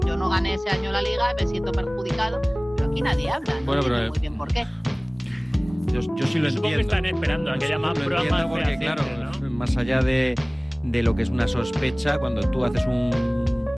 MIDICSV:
0, 0, Header, 1, 4, 480
1, 0, Start_track
1, 0, Tempo, 689655
1, 16, Time_signature, 4, 2, 24, 8
1, 9583, End_track
2, 0, Start_track
2, 0, Title_t, "Tine electric piano"
2, 0, Program_c, 0, 4
2, 13, Note_on_c, 0, 55, 57
2, 18, Note_on_c, 0, 59, 53
2, 21, Note_on_c, 0, 64, 61
2, 23, Note_on_c, 0, 67, 95
2, 175, Note_off_c, 0, 64, 0
2, 183, Note_on_c, 0, 64, 82
2, 184, Note_off_c, 0, 67, 0
2, 329, Note_off_c, 0, 64, 0
2, 340, Note_on_c, 0, 68, 88
2, 352, Note_off_c, 0, 55, 0
2, 355, Note_off_c, 0, 59, 0
2, 487, Note_off_c, 0, 68, 0
2, 500, Note_on_c, 0, 69, 92
2, 647, Note_off_c, 0, 69, 0
2, 659, Note_on_c, 0, 71, 101
2, 819, Note_on_c, 0, 73, 103
2, 823, Note_off_c, 0, 71, 0
2, 966, Note_off_c, 0, 73, 0
2, 972, Note_on_c, 0, 56, 52
2, 975, Note_on_c, 0, 46, 47
2, 980, Note_on_c, 0, 64, 58
2, 981, Note_on_c, 0, 68, 85
2, 1127, Note_off_c, 0, 68, 0
2, 1139, Note_on_c, 0, 70, 92
2, 1287, Note_off_c, 0, 70, 0
2, 1299, Note_on_c, 0, 71, 90
2, 1620, Note_on_c, 0, 73, 94
2, 1627, Note_off_c, 0, 71, 0
2, 1767, Note_off_c, 0, 73, 0
2, 1778, Note_on_c, 0, 68, 95
2, 1906, Note_off_c, 0, 56, 0
2, 1908, Note_off_c, 0, 46, 0
2, 1910, Note_off_c, 0, 64, 0
2, 1929, Note_on_c, 0, 50, 58
2, 1933, Note_on_c, 0, 57, 52
2, 1938, Note_on_c, 0, 61, 63
2, 1938, Note_on_c, 0, 69, 92
2, 1942, Note_off_c, 0, 68, 0
2, 2086, Note_off_c, 0, 69, 0
2, 2097, Note_on_c, 0, 71, 92
2, 2259, Note_on_c, 0, 73, 86
2, 2262, Note_off_c, 0, 71, 0
2, 2270, Note_off_c, 0, 50, 0
2, 2272, Note_off_c, 0, 57, 0
2, 2275, Note_off_c, 0, 61, 0
2, 2330, Note_off_c, 0, 73, 0
2, 2418, Note_on_c, 0, 69, 91
2, 2490, Note_off_c, 0, 69, 0
2, 2580, Note_on_c, 0, 66, 75
2, 2802, Note_off_c, 0, 66, 0
2, 3851, Note_on_c, 0, 54, 57
2, 3856, Note_on_c, 0, 56, 53
2, 3859, Note_on_c, 0, 62, 64
2, 4093, Note_on_c, 0, 66, 71
2, 4228, Note_off_c, 0, 66, 0
2, 4240, Note_on_c, 0, 64, 89
2, 4546, Note_off_c, 0, 54, 0
2, 4548, Note_off_c, 0, 56, 0
2, 4550, Note_off_c, 0, 62, 0
2, 4576, Note_on_c, 0, 68, 81
2, 4586, Note_off_c, 0, 64, 0
2, 4799, Note_off_c, 0, 68, 0
2, 4818, Note_on_c, 0, 66, 79
2, 4962, Note_on_c, 0, 64, 89
2, 4965, Note_off_c, 0, 66, 0
2, 5005, Note_off_c, 0, 64, 0
2, 5056, Note_on_c, 0, 54, 50
2, 5059, Note_on_c, 0, 56, 46
2, 5060, Note_on_c, 0, 71, 88
2, 5061, Note_on_c, 0, 62, 57
2, 5272, Note_off_c, 0, 54, 0
2, 5274, Note_off_c, 0, 56, 0
2, 5275, Note_off_c, 0, 62, 0
2, 5300, Note_on_c, 0, 68, 99
2, 5305, Note_off_c, 0, 71, 0
2, 5685, Note_on_c, 0, 71, 98
2, 5693, Note_off_c, 0, 68, 0
2, 5772, Note_off_c, 0, 71, 0
2, 5773, Note_on_c, 0, 56, 57
2, 5777, Note_on_c, 0, 59, 51
2, 5780, Note_on_c, 0, 76, 100
2, 5781, Note_on_c, 0, 61, 62
2, 6470, Note_off_c, 0, 76, 0
2, 6725, Note_off_c, 0, 56, 0
2, 6729, Note_off_c, 0, 59, 0
2, 6731, Note_off_c, 0, 61, 0
2, 6734, Note_on_c, 0, 56, 46
2, 6738, Note_on_c, 0, 59, 40
2, 6739, Note_on_c, 0, 61, 49
2, 6951, Note_off_c, 0, 56, 0
2, 6953, Note_off_c, 0, 59, 0
2, 6954, Note_off_c, 0, 61, 0
2, 7694, Note_on_c, 0, 54, 59
2, 7698, Note_on_c, 0, 57, 52
2, 7703, Note_on_c, 0, 61, 65
2, 7940, Note_on_c, 0, 71, 85
2, 8082, Note_on_c, 0, 69, 90
2, 8086, Note_off_c, 0, 71, 0
2, 8414, Note_on_c, 0, 73, 103
2, 8427, Note_off_c, 0, 69, 0
2, 8627, Note_off_c, 0, 54, 0
2, 8629, Note_off_c, 0, 57, 0
2, 8632, Note_off_c, 0, 61, 0
2, 8638, Note_off_c, 0, 73, 0
2, 8653, Note_on_c, 0, 72, 89
2, 8654, Note_on_c, 0, 54, 54
2, 8658, Note_on_c, 0, 58, 48
2, 8662, Note_on_c, 0, 60, 60
2, 8788, Note_off_c, 0, 72, 0
2, 8794, Note_on_c, 0, 68, 94
2, 8839, Note_off_c, 0, 68, 0
2, 8888, Note_on_c, 0, 75, 101
2, 8992, Note_off_c, 0, 54, 0
2, 8995, Note_off_c, 0, 58, 0
2, 8997, Note_off_c, 0, 60, 0
2, 9129, Note_on_c, 0, 72, 101
2, 9139, Note_off_c, 0, 75, 0
2, 9512, Note_on_c, 0, 73, 95
2, 9528, Note_off_c, 0, 72, 0
2, 9557, Note_off_c, 0, 73, 0
2, 9583, End_track
3, 0, Start_track
3, 0, Title_t, "Analog synth bass"
3, 0, Program_c, 1, 38
3, 17, Note_on_c, 1, 37, 119
3, 381, Note_off_c, 1, 37, 0
3, 403, Note_on_c, 1, 35, 51
3, 441, Note_off_c, 1, 35, 0
3, 499, Note_on_c, 1, 35, 84
3, 953, Note_off_c, 1, 35, 0
3, 979, Note_on_c, 1, 30, 89
3, 1343, Note_off_c, 1, 30, 0
3, 1365, Note_on_c, 1, 34, 52
3, 1403, Note_off_c, 1, 34, 0
3, 1460, Note_on_c, 1, 34, 91
3, 1914, Note_off_c, 1, 34, 0
3, 1939, Note_on_c, 1, 35, 105
3, 2302, Note_off_c, 1, 35, 0
3, 2324, Note_on_c, 1, 37, 50
3, 2362, Note_off_c, 1, 37, 0
3, 2422, Note_on_c, 1, 37, 99
3, 2875, Note_off_c, 1, 37, 0
3, 2901, Note_on_c, 1, 38, 91
3, 3127, Note_off_c, 1, 38, 0
3, 3136, Note_on_c, 1, 33, 88
3, 3364, Note_off_c, 1, 33, 0
3, 3378, Note_on_c, 1, 35, 90
3, 3858, Note_on_c, 1, 40, 121
3, 3868, Note_off_c, 1, 35, 0
3, 4222, Note_off_c, 1, 40, 0
3, 4246, Note_on_c, 1, 44, 48
3, 4283, Note_off_c, 1, 44, 0
3, 4338, Note_on_c, 1, 44, 89
3, 4793, Note_off_c, 1, 44, 0
3, 4820, Note_on_c, 1, 40, 94
3, 5046, Note_off_c, 1, 40, 0
3, 5054, Note_on_c, 1, 38, 102
3, 5300, Note_on_c, 1, 32, 91
3, 5310, Note_off_c, 1, 38, 0
3, 5754, Note_off_c, 1, 32, 0
3, 5777, Note_on_c, 1, 33, 114
3, 6142, Note_off_c, 1, 33, 0
3, 6164, Note_on_c, 1, 37, 50
3, 6201, Note_off_c, 1, 37, 0
3, 6257, Note_on_c, 1, 37, 99
3, 6713, Note_off_c, 1, 37, 0
3, 6741, Note_on_c, 1, 35, 97
3, 7195, Note_off_c, 1, 35, 0
3, 7218, Note_on_c, 1, 38, 100
3, 7673, Note_off_c, 1, 38, 0
3, 7698, Note_on_c, 1, 39, 119
3, 8062, Note_off_c, 1, 39, 0
3, 8085, Note_on_c, 1, 37, 52
3, 8122, Note_off_c, 1, 37, 0
3, 8179, Note_on_c, 1, 37, 92
3, 8634, Note_off_c, 1, 37, 0
3, 8658, Note_on_c, 1, 32, 99
3, 9113, Note_off_c, 1, 32, 0
3, 9139, Note_on_c, 1, 36, 91
3, 9583, Note_off_c, 1, 36, 0
3, 9583, End_track
4, 0, Start_track
4, 0, Title_t, "Drums"
4, 15, Note_on_c, 9, 36, 109
4, 15, Note_on_c, 9, 42, 86
4, 84, Note_off_c, 9, 36, 0
4, 84, Note_off_c, 9, 42, 0
4, 252, Note_on_c, 9, 36, 96
4, 258, Note_on_c, 9, 42, 70
4, 322, Note_off_c, 9, 36, 0
4, 327, Note_off_c, 9, 42, 0
4, 486, Note_on_c, 9, 42, 73
4, 503, Note_on_c, 9, 38, 118
4, 555, Note_off_c, 9, 42, 0
4, 573, Note_off_c, 9, 38, 0
4, 733, Note_on_c, 9, 42, 84
4, 803, Note_off_c, 9, 42, 0
4, 965, Note_on_c, 9, 42, 88
4, 978, Note_on_c, 9, 36, 87
4, 1034, Note_off_c, 9, 42, 0
4, 1047, Note_off_c, 9, 36, 0
4, 1208, Note_on_c, 9, 42, 69
4, 1213, Note_on_c, 9, 36, 81
4, 1277, Note_off_c, 9, 42, 0
4, 1282, Note_off_c, 9, 36, 0
4, 1454, Note_on_c, 9, 42, 99
4, 1464, Note_on_c, 9, 38, 115
4, 1524, Note_off_c, 9, 42, 0
4, 1534, Note_off_c, 9, 38, 0
4, 1694, Note_on_c, 9, 36, 92
4, 1697, Note_on_c, 9, 42, 68
4, 1763, Note_off_c, 9, 36, 0
4, 1766, Note_off_c, 9, 42, 0
4, 1936, Note_on_c, 9, 42, 86
4, 1937, Note_on_c, 9, 36, 116
4, 2005, Note_off_c, 9, 42, 0
4, 2006, Note_off_c, 9, 36, 0
4, 2174, Note_on_c, 9, 36, 89
4, 2179, Note_on_c, 9, 42, 76
4, 2244, Note_off_c, 9, 36, 0
4, 2248, Note_off_c, 9, 42, 0
4, 2407, Note_on_c, 9, 42, 83
4, 2425, Note_on_c, 9, 38, 123
4, 2477, Note_off_c, 9, 42, 0
4, 2495, Note_off_c, 9, 38, 0
4, 2656, Note_on_c, 9, 42, 81
4, 2725, Note_off_c, 9, 42, 0
4, 2887, Note_on_c, 9, 42, 91
4, 2899, Note_on_c, 9, 36, 99
4, 2957, Note_off_c, 9, 42, 0
4, 2969, Note_off_c, 9, 36, 0
4, 3129, Note_on_c, 9, 42, 75
4, 3134, Note_on_c, 9, 36, 88
4, 3198, Note_off_c, 9, 42, 0
4, 3203, Note_off_c, 9, 36, 0
4, 3375, Note_on_c, 9, 42, 97
4, 3385, Note_on_c, 9, 38, 109
4, 3444, Note_off_c, 9, 42, 0
4, 3454, Note_off_c, 9, 38, 0
4, 3619, Note_on_c, 9, 42, 70
4, 3688, Note_off_c, 9, 42, 0
4, 3856, Note_on_c, 9, 42, 88
4, 3857, Note_on_c, 9, 36, 109
4, 3926, Note_off_c, 9, 36, 0
4, 3926, Note_off_c, 9, 42, 0
4, 4093, Note_on_c, 9, 36, 91
4, 4100, Note_on_c, 9, 42, 70
4, 4163, Note_off_c, 9, 36, 0
4, 4170, Note_off_c, 9, 42, 0
4, 4327, Note_on_c, 9, 42, 82
4, 4344, Note_on_c, 9, 38, 123
4, 4396, Note_off_c, 9, 42, 0
4, 4414, Note_off_c, 9, 38, 0
4, 4573, Note_on_c, 9, 42, 79
4, 4643, Note_off_c, 9, 42, 0
4, 4718, Note_on_c, 9, 36, 92
4, 4787, Note_off_c, 9, 36, 0
4, 4803, Note_on_c, 9, 42, 90
4, 4817, Note_on_c, 9, 36, 94
4, 4872, Note_off_c, 9, 42, 0
4, 4887, Note_off_c, 9, 36, 0
4, 4967, Note_on_c, 9, 38, 34
4, 5036, Note_off_c, 9, 38, 0
4, 5045, Note_on_c, 9, 42, 69
4, 5052, Note_on_c, 9, 36, 88
4, 5115, Note_off_c, 9, 42, 0
4, 5121, Note_off_c, 9, 36, 0
4, 5293, Note_on_c, 9, 42, 95
4, 5362, Note_off_c, 9, 42, 0
4, 5535, Note_on_c, 9, 42, 70
4, 5544, Note_on_c, 9, 38, 93
4, 5605, Note_off_c, 9, 42, 0
4, 5614, Note_off_c, 9, 38, 0
4, 5690, Note_on_c, 9, 38, 92
4, 5759, Note_off_c, 9, 38, 0
4, 5775, Note_on_c, 9, 42, 85
4, 5776, Note_on_c, 9, 36, 112
4, 5844, Note_off_c, 9, 42, 0
4, 5846, Note_off_c, 9, 36, 0
4, 6013, Note_on_c, 9, 36, 97
4, 6018, Note_on_c, 9, 42, 70
4, 6083, Note_off_c, 9, 36, 0
4, 6088, Note_off_c, 9, 42, 0
4, 6247, Note_on_c, 9, 42, 74
4, 6265, Note_on_c, 9, 38, 123
4, 6317, Note_off_c, 9, 42, 0
4, 6334, Note_off_c, 9, 38, 0
4, 6496, Note_on_c, 9, 42, 84
4, 6566, Note_off_c, 9, 42, 0
4, 6727, Note_on_c, 9, 42, 90
4, 6739, Note_on_c, 9, 36, 92
4, 6796, Note_off_c, 9, 42, 0
4, 6808, Note_off_c, 9, 36, 0
4, 6967, Note_on_c, 9, 42, 73
4, 6973, Note_on_c, 9, 36, 84
4, 7037, Note_off_c, 9, 42, 0
4, 7043, Note_off_c, 9, 36, 0
4, 7215, Note_on_c, 9, 42, 101
4, 7225, Note_on_c, 9, 38, 110
4, 7284, Note_off_c, 9, 42, 0
4, 7294, Note_off_c, 9, 38, 0
4, 7458, Note_on_c, 9, 42, 72
4, 7527, Note_off_c, 9, 42, 0
4, 7695, Note_on_c, 9, 42, 89
4, 7696, Note_on_c, 9, 36, 119
4, 7765, Note_off_c, 9, 42, 0
4, 7766, Note_off_c, 9, 36, 0
4, 7933, Note_on_c, 9, 36, 94
4, 7938, Note_on_c, 9, 42, 76
4, 8002, Note_off_c, 9, 36, 0
4, 8007, Note_off_c, 9, 42, 0
4, 8167, Note_on_c, 9, 42, 82
4, 8184, Note_on_c, 9, 38, 120
4, 8236, Note_off_c, 9, 42, 0
4, 8254, Note_off_c, 9, 38, 0
4, 8414, Note_on_c, 9, 42, 82
4, 8484, Note_off_c, 9, 42, 0
4, 8644, Note_on_c, 9, 42, 90
4, 8658, Note_on_c, 9, 36, 97
4, 8713, Note_off_c, 9, 42, 0
4, 8727, Note_off_c, 9, 36, 0
4, 8886, Note_on_c, 9, 42, 72
4, 8892, Note_on_c, 9, 36, 90
4, 8955, Note_off_c, 9, 42, 0
4, 8962, Note_off_c, 9, 36, 0
4, 9133, Note_on_c, 9, 42, 101
4, 9143, Note_on_c, 9, 38, 111
4, 9202, Note_off_c, 9, 42, 0
4, 9212, Note_off_c, 9, 38, 0
4, 9373, Note_on_c, 9, 36, 92
4, 9376, Note_on_c, 9, 42, 74
4, 9442, Note_off_c, 9, 36, 0
4, 9446, Note_off_c, 9, 42, 0
4, 9583, End_track
0, 0, End_of_file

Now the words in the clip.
yo no gané ese año la liga, me siento perjudicado, pero aquí nadie habla, no Bueno, entiendo pero, muy bien por qué. Yo, yo sí lo Yo supongo que entiendo. están esperando a que haya más lo pruebas entiendo más porque, claro, ¿no? más allá de, de lo que es una sospecha, cuando tú haces un...